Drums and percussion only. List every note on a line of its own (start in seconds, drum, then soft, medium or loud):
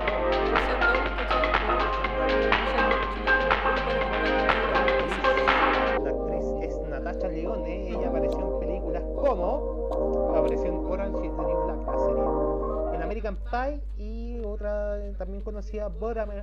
0.08 kick loud
0.08 cross-stick medium
0.08 closed hi-hat medium
0.08 shaker soft
0.32 open hi-hat loud
0.32 shaker medium
0.45 closed hi-hat soft
0.45 shaker soft
0.57 kick loud
0.57 clap loud
0.57 closed hi-hat medium
0.57 shaker soft
0.70 closed hi-hat soft
0.81 open hi-hat medium
0.81 shaker medium
0.95 cross-stick medium
0.95 closed hi-hat medium
0.95 shaker soft
1.06 kick loud
1.06 closed hi-hat medium
1.06 shaker soft
1.19 clap soft
1.19 closed hi-hat soft
1.31 open hi-hat loud
1.31 shaker medium
1.44 cross-stick medium
1.44 closed hi-hat soft
1.44 shaker soft
1.55 kick loud
1.55 clap loud
1.55 closed hi-hat medium
1.55 shaker soft
1.80 open hi-hat loud
1.80 shaker medium
1.93 closed hi-hat soft
1.93 shaker soft
2.04 kick loud
2.04 cross-stick medium
2.04 closed hi-hat medium
2.04 shaker soft
2.29 open hi-hat loud
2.29 shaker medium
2.42 closed hi-hat medium
2.42 shaker soft
2.53 kick loud
2.53 clap loud
2.53 closed hi-hat medium
2.53 shaker soft
2.67 closed hi-hat soft
2.78 open hi-hat medium
2.78 shaker medium
2.91 cross-stick medium
2.91 closed hi-hat medium
2.91 shaker soft
3.03 kick loud
3.03 closed hi-hat medium
3.03 shaker soft
3.16 closed hi-hat soft
3.27 open hi-hat loud
3.27 shaker medium
3.40 closed hi-hat soft
3.40 shaker soft
3.52 kick loud
3.52 clap loud
3.52 closed hi-hat medium
3.52 shaker soft
3.77 open hi-hat medium
3.77 shaker medium
3.90 closed hi-hat soft
3.90 shaker soft
4.01 kick loud
4.01 cross-stick medium
4.01 closed hi-hat medium
4.01 shaker soft
4.14 clap soft
4.14 closed hi-hat soft
4.26 open hi-hat loud
4.26 shaker medium
4.39 closed hi-hat medium
4.39 shaker soft
4.50 kick loud
4.50 clap loud
4.50 closed hi-hat medium
4.50 shaker soft
4.63 closed hi-hat soft
4.75 open hi-hat loud
4.75 shaker medium
4.88 cross-stick medium
4.88 closed hi-hat medium
4.88 shaker soft
4.99 kick loud
4.99 closed hi-hat medium
4.99 shaker soft
5.12 clap soft
5.12 closed hi-hat soft
5.24 open hi-hat loud
5.24 shaker medium
5.37 cross-stick medium
5.37 closed hi-hat medium
5.37 shaker soft
5.49 clap loud
5.49 closed hi-hat medium
5.49 shaker soft
5.62 closed hi-hat soft
5.73 open hi-hat medium
5.73 shaker medium
5.87 closed hi-hat medium
5.87 shaker soft